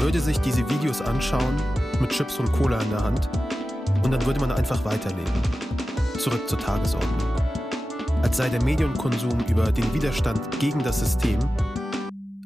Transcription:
Already playing: B1 G3 B3 D4 F#4 E5 F#5 B5
0.01 snare, closed hi-hat
0.10 kick, snare, high conga
0.17 A1 G3 B3 D4 A4 D5 B5, snare, closed hi-hat
0.33 A1 G3 B3 G4, kick, closed hi-hat
0.37 D4 F#5
0.53 F#4, kick, closed hi-hat, high conga
0.71 snare, closed hi-hat
0.80 A4, snare
0.88 G4, closed hi-hat
1.06 E1, closed hi-hat
1.15 snare, high conga
1.23 E1, closed hi-hat, high conga
1.29 G1 G3 B3 D4
1.35 F#4
1.41 B4, snare, closed hi-hat
1.50 high conga
1.58 snare, closed hi-hat
1.73 A1 G3 B3 D4 A4, kick, closed hi-hat
1.79 F#5
1.93 kick, closed hi-hat, high conga
2.11 G4, snare, closed hi-hat
2.20 snare
2.29 closed hi-hat
2.46 D2 F#4, closed hi-hat
2.55 high conga
2.62 E1 G3 B3 D4 F#4, kick, closed hi-hat, high conga
2.81 snare, closed hi-hat
2.90 snare, high conga
2.97 A1 G3 B3 D4 E4 A4, closed hi-hat
3.13 G1 A3 B3 D4 A4 E5 G5, kick, closed hi-hat
3.20 E4
3.33 kick, closed hi-hat, high conga
3.52 snare, closed hi-hat
3.61 snare
3.69 closed hi-hat
3.87 G2, closed hi-hat
3.95 snare, high conga
4.04 D1, closed hi-hat, high conga
4.10 E1 A3 B3
4.14 D4 E4
4.22 snare, closed hi-hat
4.31 high conga
4.39 snare, closed hi-hat
4.54 F#1 G3 A#3 D4 A#4 D6, kick, closed hi-hat
4.60 E4
4.74 kick, closed hi-hat, high conga
4.92 snare, closed hi-hat
5.01 snare
5.09 closed hi-hat
5.27 A#1, snare, closed hi-hat
5.36 snare, high conga
5.44 A#1, kick, snare, closed hi-hat, high conga
5.54 snare
5.62 snare, closed hi-hat
5.71 kick, high conga
5.80 snare, closed hi-hat
5.89 snare
5.94 B1 C#4 D4 E4 A4 B4 E5 A5 C#6, kick, closed hi-hat, crash
6.00 A4
6.15 A4, closed hi-hat, high conga
6.32 snare, closed hi-hat
6.50 F#4, kick, closed hi-hat
6.59 snare
6.67 F#1 E4, closed hi-hat
6.76 snare, high conga
6.85 F#1, kick, closed hi-hat, high conga
6.91 A1 C#4 D4
6.95 E4 A4
7.02 F#4, snare, closed hi-hat
7.11 high conga
7.20 snare, closed hi-hat
7.34 B1 C#4 D4 E4, kick, closed hi-hat
7.40 A4
7.55 closed hi-hat, high conga
7.73 snare, closed hi-hat
7.90 D4, closed hi-hat
7.99 snare
8.08 D2 E4, closed hi-hat
8.17 high conga
8.25 F#1, kick, closed hi-hat, high conga
8.43 snare, closed hi-hat
8.52 high conga
8.60 B1 C#4, closed hi-hat
8.75 E1 G3 B3 D4 F#5 E6, kick, closed hi-hat
8.81 F#4
8.95 E4, closed hi-hat, high conga
9.13 snare, closed hi-hat
9.30 kick, closed hi-hat
9.40 snare
9.48 E2, closed hi-hat
9.57 snare, high conga
9.65 B1, kick, closed hi-hat, high conga
9.72 D1 G3 B3 D4
9.78 F#4
9.83 snare, closed hi-hat
9.93 high conga
10.01 snare, closed hi-hat
10.15 E1 G3 B3 D4, kick, closed hi-hat
10.21 F#4
10.35 closed hi-hat, high conga
10.53 snare, closed hi-hat
10.71 closed hi-hat
10.80 snare
10.88 G1, closed hi-hat
10.97 high conga
11.06 B1, kick, closed hi-hat, high conga
11.24 snare, closed hi-hat
11.32 snare, high conga
11.41 A1 B5, closed hi-hat
11.55 A1 G3 B3 D4 F#4, kick, closed hi-hat
11.61 F#5
11.76 G4, closed hi-hat, high conga
11.94 snare, closed hi-hat

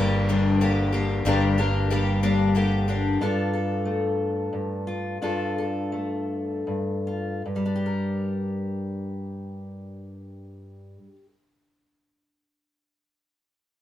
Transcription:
Already playing: G1 G2 G3 A#3 D4 G4 A#4
0.29 G2 D3 G3 A#3 D4 G4
0.61 D3 G3 A#3 D4 G4
0.93 G3 A#3 D4 G4
1.25 G1 G2 D3 G3 A#3 D4 G4 A#4
1.58 G3 A#3 D4 G4 A#4
1.90 G3 A#3 D4 G4
2.23 G2 D3 G3 A#3 D4 G4
2.55 D3 G3 A#3 D4 G4
2.88 G3 A#3 D4 G4
3.21 G2 D4 F4 A4
3.53 A4
3.85 A3
4.53 G2
4.87 F4
5.22 G2 D4 F4 A4
5.58 A4
5.92 A3
6.67 G2
7.07 F4
7.46 G2
7.56 G3
7.66 D4
7.76 G4
7.86 A#4

